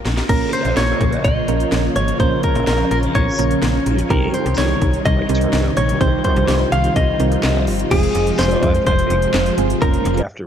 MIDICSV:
0, 0, Header, 1, 6, 480
1, 0, Start_track
1, 0, Key_signature, -4, "minor"
1, 0, Tempo, 476190
1, 295, Time_signature, 4, 2, 24, 8
1, 10317, End_track
2, 0, Start_track
2, 0, Title_t, "Clean electric guitar"
2, 0, Program_c, 0, 27
2, 297, Note_on_c, 0, 70, 93
2, 519, Note_off_c, 0, 70, 0
2, 536, Note_on_c, 0, 72, 89
2, 772, Note_off_c, 0, 72, 0
2, 776, Note_on_c, 0, 73, 92
2, 1251, Note_off_c, 0, 73, 0
2, 1255, Note_on_c, 0, 75, 114
2, 1971, Note_off_c, 0, 75, 0
2, 1975, Note_on_c, 0, 73, 92
2, 2212, Note_off_c, 0, 73, 0
2, 2216, Note_on_c, 0, 72, 99
2, 2452, Note_off_c, 0, 72, 0
2, 2456, Note_on_c, 0, 70, 86
2, 2679, Note_off_c, 0, 70, 0
2, 2696, Note_on_c, 0, 70, 80
2, 2924, Note_off_c, 0, 70, 0
2, 2936, Note_on_c, 0, 70, 86
2, 3001, Note_off_c, 0, 70, 0
2, 3176, Note_on_c, 0, 73, 88
2, 3622, Note_off_c, 0, 73, 0
2, 4137, Note_on_c, 0, 70, 91
2, 4372, Note_off_c, 0, 70, 0
2, 4376, Note_on_c, 0, 72, 82
2, 4612, Note_off_c, 0, 72, 0
2, 4616, Note_on_c, 0, 73, 85
2, 5092, Note_off_c, 0, 73, 0
2, 5096, Note_on_c, 0, 75, 102
2, 5775, Note_off_c, 0, 75, 0
2, 5816, Note_on_c, 0, 73, 92
2, 6051, Note_off_c, 0, 73, 0
2, 6055, Note_on_c, 0, 72, 103
2, 6284, Note_off_c, 0, 72, 0
2, 6296, Note_on_c, 0, 72, 102
2, 6772, Note_off_c, 0, 72, 0
2, 6776, Note_on_c, 0, 77, 108
2, 7012, Note_off_c, 0, 77, 0
2, 7016, Note_on_c, 0, 75, 101
2, 7695, Note_off_c, 0, 75, 0
2, 7976, Note_on_c, 0, 68, 99
2, 8457, Note_on_c, 0, 72, 104
2, 8470, Note_off_c, 0, 68, 0
2, 8903, Note_off_c, 0, 72, 0
2, 8938, Note_on_c, 0, 72, 101
2, 9616, Note_off_c, 0, 72, 0
2, 9896, Note_on_c, 0, 70, 120
2, 10317, Note_off_c, 0, 70, 0
2, 10317, End_track
3, 0, Start_track
3, 0, Title_t, "Synth keys"
3, 0, Program_c, 1, 88
3, 296, Note_on_c, 1, 58, 72
3, 296, Note_on_c, 1, 61, 66
3, 296, Note_on_c, 1, 65, 69
3, 296, Note_on_c, 1, 70, 81
3, 839, Note_off_c, 1, 58, 0
3, 839, Note_off_c, 1, 61, 0
3, 839, Note_off_c, 1, 65, 0
3, 839, Note_off_c, 1, 70, 0
3, 1496, Note_on_c, 1, 61, 65
3, 1496, Note_on_c, 1, 65, 63
3, 1496, Note_on_c, 1, 70, 78
3, 1497, Note_on_c, 1, 58, 69
3, 1903, Note_off_c, 1, 61, 0
3, 1903, Note_off_c, 1, 65, 0
3, 1903, Note_off_c, 1, 70, 0
3, 1904, Note_off_c, 1, 58, 0
3, 2216, Note_on_c, 1, 58, 75
3, 2216, Note_on_c, 1, 61, 68
3, 2216, Note_on_c, 1, 65, 68
3, 2216, Note_on_c, 1, 70, 82
3, 2759, Note_off_c, 1, 58, 0
3, 2759, Note_off_c, 1, 61, 0
3, 2759, Note_off_c, 1, 65, 0
3, 2759, Note_off_c, 1, 70, 0
3, 3415, Note_on_c, 1, 58, 69
3, 3415, Note_on_c, 1, 61, 65
3, 3415, Note_on_c, 1, 65, 65
3, 3415, Note_on_c, 1, 70, 78
3, 3823, Note_off_c, 1, 58, 0
3, 3823, Note_off_c, 1, 61, 0
3, 3823, Note_off_c, 1, 65, 0
3, 3823, Note_off_c, 1, 70, 0
3, 4136, Note_on_c, 1, 55, 77
3, 4136, Note_on_c, 1, 60, 71
3, 4136, Note_on_c, 1, 63, 70
3, 4136, Note_on_c, 1, 67, 85
3, 4679, Note_off_c, 1, 55, 0
3, 4679, Note_off_c, 1, 60, 0
3, 4679, Note_off_c, 1, 63, 0
3, 4679, Note_off_c, 1, 67, 0
3, 5336, Note_on_c, 1, 55, 70
3, 5336, Note_on_c, 1, 60, 64
3, 5336, Note_on_c, 1, 63, 66
3, 5336, Note_on_c, 1, 70, 79
3, 5743, Note_off_c, 1, 55, 0
3, 5743, Note_off_c, 1, 60, 0
3, 5743, Note_off_c, 1, 63, 0
3, 5743, Note_off_c, 1, 70, 0
3, 6055, Note_on_c, 1, 55, 76
3, 6056, Note_on_c, 1, 60, 70
3, 6056, Note_on_c, 1, 63, 71
3, 6056, Note_on_c, 1, 67, 83
3, 6599, Note_off_c, 1, 55, 0
3, 6599, Note_off_c, 1, 60, 0
3, 6599, Note_off_c, 1, 63, 0
3, 6599, Note_off_c, 1, 67, 0
3, 7256, Note_on_c, 1, 55, 72
3, 7256, Note_on_c, 1, 60, 65
3, 7256, Note_on_c, 1, 63, 66
3, 7256, Note_on_c, 1, 70, 78
3, 7663, Note_off_c, 1, 55, 0
3, 7663, Note_off_c, 1, 60, 0
3, 7663, Note_off_c, 1, 63, 0
3, 7663, Note_off_c, 1, 70, 0
3, 7976, Note_on_c, 1, 56, 76
3, 7976, Note_on_c, 1, 60, 71
3, 7976, Note_on_c, 1, 65, 70
3, 7976, Note_on_c, 1, 68, 84
3, 8519, Note_off_c, 1, 56, 0
3, 8519, Note_off_c, 1, 60, 0
3, 8519, Note_off_c, 1, 65, 0
3, 8519, Note_off_c, 1, 68, 0
3, 9656, Note_on_c, 1, 56, 89
3, 9656, Note_on_c, 1, 60, 81
3, 9656, Note_on_c, 1, 65, 83
3, 9656, Note_on_c, 1, 68, 96
3, 9791, Note_off_c, 1, 56, 0
3, 9791, Note_off_c, 1, 65, 0
3, 9791, Note_off_c, 1, 68, 0
3, 9792, Note_off_c, 1, 60, 0
3, 9896, Note_on_c, 1, 58, 77
3, 9896, Note_on_c, 1, 61, 69
3, 9896, Note_on_c, 1, 65, 68
3, 9896, Note_on_c, 1, 70, 85
3, 10317, Note_off_c, 1, 58, 0
3, 10317, Note_off_c, 1, 61, 0
3, 10317, Note_off_c, 1, 65, 0
3, 10317, Note_off_c, 1, 70, 0
3, 10317, End_track
4, 0, Start_track
4, 0, Title_t, "String machine"
4, 0, Program_c, 2, 50
4, 296, Note_on_c, 2, 49, 78
4, 296, Note_on_c, 2, 58, 73
4, 296, Note_on_c, 2, 65, 85
4, 297, Note_on_c, 2, 53, 69
4, 2197, Note_off_c, 2, 58, 0
4, 2216, Note_on_c, 2, 61, 72
4, 4097, Note_off_c, 2, 65, 0
4, 4098, Note_off_c, 2, 49, 0
4, 4098, Note_off_c, 2, 53, 0
4, 4116, Note_off_c, 2, 61, 0
4, 4136, Note_on_c, 2, 48, 79
4, 4136, Note_on_c, 2, 51, 73
4, 4136, Note_on_c, 2, 55, 71
4, 4136, Note_on_c, 2, 63, 88
4, 6037, Note_off_c, 2, 63, 0
4, 6057, Note_on_c, 2, 65, 87
4, 7937, Note_off_c, 2, 48, 0
4, 7937, Note_off_c, 2, 51, 0
4, 7937, Note_off_c, 2, 55, 0
4, 7957, Note_off_c, 2, 65, 0
4, 7977, Note_on_c, 2, 48, 79
4, 7977, Note_on_c, 2, 53, 75
4, 7977, Note_on_c, 2, 56, 72
4, 7977, Note_on_c, 2, 65, 89
4, 9877, Note_off_c, 2, 48, 0
4, 9877, Note_off_c, 2, 56, 0
4, 9896, Note_on_c, 2, 49, 84
4, 9897, Note_on_c, 2, 58, 75
4, 10317, Note_off_c, 2, 49, 0
4, 10317, Note_off_c, 2, 53, 0
4, 10317, Note_off_c, 2, 58, 0
4, 10317, Note_off_c, 2, 65, 0
4, 10317, End_track
5, 0, Start_track
5, 0, Title_t, "FM bass"
5, 0, Program_c, 3, 39
5, 56, Note_on_c, 3, 34, 100
5, 224, Note_off_c, 3, 34, 0
5, 296, Note_on_c, 3, 34, 96
5, 464, Note_off_c, 3, 34, 0
5, 656, Note_on_c, 3, 34, 95
5, 740, Note_off_c, 3, 34, 0
5, 775, Note_on_c, 3, 34, 98
5, 943, Note_off_c, 3, 34, 0
5, 1015, Note_on_c, 3, 34, 113
5, 1183, Note_off_c, 3, 34, 0
5, 1256, Note_on_c, 3, 34, 102
5, 1424, Note_off_c, 3, 34, 0
5, 1495, Note_on_c, 3, 34, 98
5, 1663, Note_off_c, 3, 34, 0
5, 1735, Note_on_c, 3, 34, 96
5, 1904, Note_off_c, 3, 34, 0
5, 1974, Note_on_c, 3, 32, 87
5, 2143, Note_off_c, 3, 32, 0
5, 2215, Note_on_c, 3, 34, 101
5, 2383, Note_off_c, 3, 34, 0
5, 2575, Note_on_c, 3, 34, 101
5, 2659, Note_off_c, 3, 34, 0
5, 2695, Note_on_c, 3, 34, 98
5, 2864, Note_off_c, 3, 34, 0
5, 2935, Note_on_c, 3, 34, 102
5, 3103, Note_off_c, 3, 34, 0
5, 3176, Note_on_c, 3, 34, 107
5, 3344, Note_off_c, 3, 34, 0
5, 3415, Note_on_c, 3, 34, 100
5, 3583, Note_off_c, 3, 34, 0
5, 3655, Note_on_c, 3, 34, 96
5, 3823, Note_off_c, 3, 34, 0
5, 3894, Note_on_c, 3, 34, 92
5, 4063, Note_off_c, 3, 34, 0
5, 4135, Note_on_c, 3, 36, 112
5, 4303, Note_off_c, 3, 36, 0
5, 4494, Note_on_c, 3, 36, 103
5, 4579, Note_off_c, 3, 36, 0
5, 4614, Note_on_c, 3, 36, 102
5, 4783, Note_off_c, 3, 36, 0
5, 4855, Note_on_c, 3, 36, 93
5, 5023, Note_off_c, 3, 36, 0
5, 5097, Note_on_c, 3, 36, 114
5, 5264, Note_off_c, 3, 36, 0
5, 5335, Note_on_c, 3, 36, 98
5, 5503, Note_off_c, 3, 36, 0
5, 5576, Note_on_c, 3, 36, 97
5, 5744, Note_off_c, 3, 36, 0
5, 5816, Note_on_c, 3, 34, 102
5, 5983, Note_off_c, 3, 34, 0
5, 6055, Note_on_c, 3, 36, 103
5, 6223, Note_off_c, 3, 36, 0
5, 6415, Note_on_c, 3, 36, 105
5, 6499, Note_off_c, 3, 36, 0
5, 6535, Note_on_c, 3, 36, 88
5, 6704, Note_off_c, 3, 36, 0
5, 6776, Note_on_c, 3, 36, 99
5, 6944, Note_off_c, 3, 36, 0
5, 7017, Note_on_c, 3, 36, 108
5, 7184, Note_off_c, 3, 36, 0
5, 7256, Note_on_c, 3, 36, 99
5, 7424, Note_off_c, 3, 36, 0
5, 7496, Note_on_c, 3, 36, 101
5, 7737, Note_on_c, 3, 31, 89
5, 7752, Note_off_c, 3, 36, 0
5, 7904, Note_off_c, 3, 31, 0
5, 7975, Note_on_c, 3, 29, 114
5, 8143, Note_off_c, 3, 29, 0
5, 8216, Note_on_c, 3, 29, 105
5, 8384, Note_off_c, 3, 29, 0
5, 8457, Note_on_c, 3, 29, 101
5, 8624, Note_off_c, 3, 29, 0
5, 8696, Note_on_c, 3, 41, 96
5, 8864, Note_off_c, 3, 41, 0
5, 8937, Note_on_c, 3, 29, 109
5, 9105, Note_off_c, 3, 29, 0
5, 9175, Note_on_c, 3, 29, 96
5, 9343, Note_off_c, 3, 29, 0
5, 9415, Note_on_c, 3, 29, 98
5, 9583, Note_off_c, 3, 29, 0
5, 9656, Note_on_c, 3, 31, 93
5, 9824, Note_off_c, 3, 31, 0
5, 9896, Note_on_c, 3, 29, 110
5, 10064, Note_off_c, 3, 29, 0
5, 10136, Note_on_c, 3, 29, 106
5, 10304, Note_off_c, 3, 29, 0
5, 10317, End_track
6, 0, Start_track
6, 0, Title_t, "Drums"
6, 56, Note_on_c, 9, 38, 83
6, 156, Note_off_c, 9, 38, 0
6, 176, Note_on_c, 9, 38, 80
6, 277, Note_off_c, 9, 38, 0
6, 295, Note_on_c, 9, 36, 116
6, 295, Note_on_c, 9, 42, 72
6, 295, Note_on_c, 9, 49, 91
6, 396, Note_off_c, 9, 36, 0
6, 396, Note_off_c, 9, 42, 0
6, 396, Note_off_c, 9, 49, 0
6, 533, Note_on_c, 9, 42, 80
6, 634, Note_off_c, 9, 42, 0
6, 654, Note_on_c, 9, 42, 49
6, 755, Note_off_c, 9, 42, 0
6, 773, Note_on_c, 9, 42, 72
6, 774, Note_on_c, 9, 38, 105
6, 874, Note_off_c, 9, 42, 0
6, 875, Note_off_c, 9, 38, 0
6, 1015, Note_on_c, 9, 36, 76
6, 1015, Note_on_c, 9, 42, 62
6, 1116, Note_off_c, 9, 36, 0
6, 1116, Note_off_c, 9, 42, 0
6, 1134, Note_on_c, 9, 42, 45
6, 1234, Note_off_c, 9, 42, 0
6, 1255, Note_on_c, 9, 42, 74
6, 1256, Note_on_c, 9, 36, 84
6, 1355, Note_off_c, 9, 42, 0
6, 1357, Note_off_c, 9, 36, 0
6, 1493, Note_on_c, 9, 42, 67
6, 1594, Note_off_c, 9, 42, 0
6, 1615, Note_on_c, 9, 42, 54
6, 1716, Note_off_c, 9, 42, 0
6, 1733, Note_on_c, 9, 42, 68
6, 1734, Note_on_c, 9, 38, 121
6, 1833, Note_off_c, 9, 42, 0
6, 1835, Note_off_c, 9, 38, 0
6, 1973, Note_on_c, 9, 42, 73
6, 2074, Note_off_c, 9, 42, 0
6, 2096, Note_on_c, 9, 42, 58
6, 2197, Note_off_c, 9, 42, 0
6, 2215, Note_on_c, 9, 36, 114
6, 2215, Note_on_c, 9, 42, 71
6, 2316, Note_off_c, 9, 36, 0
6, 2316, Note_off_c, 9, 42, 0
6, 2452, Note_on_c, 9, 42, 77
6, 2458, Note_on_c, 9, 36, 86
6, 2553, Note_off_c, 9, 42, 0
6, 2559, Note_off_c, 9, 36, 0
6, 2574, Note_on_c, 9, 42, 51
6, 2675, Note_off_c, 9, 42, 0
6, 2693, Note_on_c, 9, 42, 73
6, 2694, Note_on_c, 9, 38, 111
6, 2793, Note_off_c, 9, 42, 0
6, 2795, Note_off_c, 9, 38, 0
6, 2934, Note_on_c, 9, 42, 64
6, 3035, Note_off_c, 9, 42, 0
6, 3053, Note_on_c, 9, 42, 45
6, 3154, Note_off_c, 9, 42, 0
6, 3174, Note_on_c, 9, 42, 79
6, 3176, Note_on_c, 9, 36, 84
6, 3275, Note_off_c, 9, 42, 0
6, 3277, Note_off_c, 9, 36, 0
6, 3413, Note_on_c, 9, 42, 66
6, 3514, Note_off_c, 9, 42, 0
6, 3535, Note_on_c, 9, 42, 53
6, 3636, Note_off_c, 9, 42, 0
6, 3652, Note_on_c, 9, 42, 69
6, 3654, Note_on_c, 9, 38, 118
6, 3753, Note_off_c, 9, 42, 0
6, 3755, Note_off_c, 9, 38, 0
6, 3893, Note_on_c, 9, 42, 74
6, 3993, Note_off_c, 9, 42, 0
6, 4016, Note_on_c, 9, 42, 62
6, 4117, Note_off_c, 9, 42, 0
6, 4135, Note_on_c, 9, 36, 117
6, 4135, Note_on_c, 9, 42, 69
6, 4236, Note_off_c, 9, 36, 0
6, 4236, Note_off_c, 9, 42, 0
6, 4372, Note_on_c, 9, 42, 78
6, 4473, Note_off_c, 9, 42, 0
6, 4494, Note_on_c, 9, 42, 50
6, 4594, Note_off_c, 9, 42, 0
6, 4613, Note_on_c, 9, 42, 75
6, 4614, Note_on_c, 9, 38, 113
6, 4714, Note_off_c, 9, 42, 0
6, 4715, Note_off_c, 9, 38, 0
6, 4854, Note_on_c, 9, 42, 66
6, 4855, Note_on_c, 9, 36, 75
6, 4955, Note_off_c, 9, 42, 0
6, 4956, Note_off_c, 9, 36, 0
6, 4974, Note_on_c, 9, 42, 46
6, 5075, Note_off_c, 9, 42, 0
6, 5095, Note_on_c, 9, 42, 77
6, 5096, Note_on_c, 9, 36, 87
6, 5196, Note_off_c, 9, 42, 0
6, 5197, Note_off_c, 9, 36, 0
6, 5334, Note_on_c, 9, 42, 69
6, 5434, Note_off_c, 9, 42, 0
6, 5455, Note_on_c, 9, 42, 52
6, 5556, Note_off_c, 9, 42, 0
6, 5572, Note_on_c, 9, 42, 67
6, 5574, Note_on_c, 9, 38, 118
6, 5673, Note_off_c, 9, 42, 0
6, 5674, Note_off_c, 9, 38, 0
6, 5813, Note_on_c, 9, 42, 74
6, 5914, Note_off_c, 9, 42, 0
6, 5937, Note_on_c, 9, 42, 60
6, 6038, Note_off_c, 9, 42, 0
6, 6055, Note_on_c, 9, 36, 117
6, 6055, Note_on_c, 9, 42, 69
6, 6156, Note_off_c, 9, 36, 0
6, 6156, Note_off_c, 9, 42, 0
6, 6293, Note_on_c, 9, 42, 79
6, 6298, Note_on_c, 9, 36, 86
6, 6394, Note_off_c, 9, 42, 0
6, 6399, Note_off_c, 9, 36, 0
6, 6414, Note_on_c, 9, 42, 48
6, 6515, Note_off_c, 9, 42, 0
6, 6534, Note_on_c, 9, 42, 72
6, 6535, Note_on_c, 9, 38, 111
6, 6635, Note_off_c, 9, 42, 0
6, 6636, Note_off_c, 9, 38, 0
6, 6775, Note_on_c, 9, 42, 63
6, 6876, Note_off_c, 9, 42, 0
6, 6894, Note_on_c, 9, 42, 46
6, 6995, Note_off_c, 9, 42, 0
6, 7015, Note_on_c, 9, 42, 80
6, 7017, Note_on_c, 9, 36, 88
6, 7116, Note_off_c, 9, 42, 0
6, 7118, Note_off_c, 9, 36, 0
6, 7254, Note_on_c, 9, 42, 67
6, 7355, Note_off_c, 9, 42, 0
6, 7375, Note_on_c, 9, 42, 56
6, 7476, Note_off_c, 9, 42, 0
6, 7493, Note_on_c, 9, 42, 71
6, 7494, Note_on_c, 9, 38, 123
6, 7494, Note_on_c, 9, 39, 105
6, 7593, Note_off_c, 9, 42, 0
6, 7595, Note_off_c, 9, 38, 0
6, 7595, Note_off_c, 9, 39, 0
6, 7733, Note_on_c, 9, 46, 77
6, 7834, Note_off_c, 9, 46, 0
6, 7857, Note_on_c, 9, 42, 63
6, 7958, Note_off_c, 9, 42, 0
6, 7975, Note_on_c, 9, 42, 73
6, 7975, Note_on_c, 9, 49, 100
6, 7976, Note_on_c, 9, 36, 119
6, 8076, Note_off_c, 9, 36, 0
6, 8076, Note_off_c, 9, 42, 0
6, 8076, Note_off_c, 9, 49, 0
6, 8095, Note_on_c, 9, 42, 52
6, 8196, Note_off_c, 9, 42, 0
6, 8212, Note_on_c, 9, 42, 83
6, 8313, Note_off_c, 9, 42, 0
6, 8334, Note_on_c, 9, 42, 51
6, 8435, Note_off_c, 9, 42, 0
6, 8454, Note_on_c, 9, 42, 77
6, 8455, Note_on_c, 9, 38, 112
6, 8554, Note_off_c, 9, 42, 0
6, 8556, Note_off_c, 9, 38, 0
6, 8578, Note_on_c, 9, 42, 52
6, 8678, Note_off_c, 9, 42, 0
6, 8695, Note_on_c, 9, 42, 65
6, 8696, Note_on_c, 9, 36, 80
6, 8796, Note_off_c, 9, 36, 0
6, 8796, Note_off_c, 9, 42, 0
6, 8815, Note_on_c, 9, 42, 47
6, 8916, Note_off_c, 9, 42, 0
6, 8936, Note_on_c, 9, 42, 81
6, 8937, Note_on_c, 9, 36, 89
6, 9037, Note_off_c, 9, 42, 0
6, 9038, Note_off_c, 9, 36, 0
6, 9058, Note_on_c, 9, 42, 56
6, 9159, Note_off_c, 9, 42, 0
6, 9175, Note_on_c, 9, 42, 70
6, 9276, Note_off_c, 9, 42, 0
6, 9296, Note_on_c, 9, 42, 55
6, 9397, Note_off_c, 9, 42, 0
6, 9414, Note_on_c, 9, 42, 70
6, 9416, Note_on_c, 9, 38, 121
6, 9416, Note_on_c, 9, 39, 101
6, 9515, Note_off_c, 9, 42, 0
6, 9516, Note_off_c, 9, 38, 0
6, 9516, Note_off_c, 9, 39, 0
6, 9535, Note_on_c, 9, 42, 56
6, 9636, Note_off_c, 9, 42, 0
6, 9655, Note_on_c, 9, 42, 76
6, 9755, Note_off_c, 9, 42, 0
6, 9778, Note_on_c, 9, 42, 61
6, 9879, Note_off_c, 9, 42, 0
6, 9896, Note_on_c, 9, 36, 120
6, 9896, Note_on_c, 9, 42, 74
6, 9997, Note_off_c, 9, 36, 0
6, 9997, Note_off_c, 9, 42, 0
6, 10015, Note_on_c, 9, 42, 54
6, 10116, Note_off_c, 9, 42, 0
6, 10134, Note_on_c, 9, 42, 80
6, 10234, Note_off_c, 9, 42, 0
6, 10256, Note_on_c, 9, 42, 53
6, 10317, Note_off_c, 9, 42, 0
6, 10317, End_track
0, 0, End_of_file